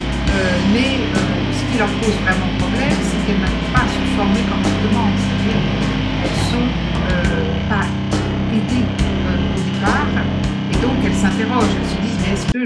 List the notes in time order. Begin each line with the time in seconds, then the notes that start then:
Already playing: A#1 C2 G2 C3 G3 D#4
0.12 closed hi-hat
0.27 C1 C2 G2 C3 G3 D#4, kick, crash
0.57 closed hi-hat
0.85 closed hi-hat
1.15 G1, snare, closed hi-hat
1.71 C2 G2 C3, closed hi-hat
1.87 closed hi-hat
2.01 G#1, closed hi-hat
2.32 closed hi-hat
2.60 kick, closed hi-hat
2.75 closed hi-hat
2.87 A#1 C2 G2 C3, closed hi-hat
2.91 snare
3.19 closed hi-hat
3.47 kick, closed hi-hat
3.63 snare
3.75 C1 C2 G2 C3 G3 D#4, kick, closed hi-hat
4.06 closed hi-hat
4.34 closed hi-hat
4.62 G1, snare, closed hi-hat
4.92 snare, closed hi-hat
5.19 C2 G2 C3, closed hi-hat
5.37 snare
5.49 G#1, high tom
5.81 snare
6.25 snare
6.36 A#1 C2 G2 C3, mid tom
6.95 floor tom
7.10 kick
7.23 C1 C2 G2 C3, kick, closed hi-hat
7.82 closed hi-hat
8.11 C1, snare, closed hi-hat
8.68 C1 C2 G2 C3, closed hi-hat
8.97 D#1 C2 G2 C3, kick, closed hi-hat
9.57 closed hi-hat
9.73 snare
9.85 F1, snare, closed hi-hat
10.44 kick, closed hi-hat
10.71 C1 C2 G2 C3, kick, closed hi-hat
11.31 closed hi-hat
11.60 C1, snare, closed hi-hat
12.17 C1 C2 G2 C3, closed hi-hat
12.47 D#1 C2 G2, kick, closed hi-hat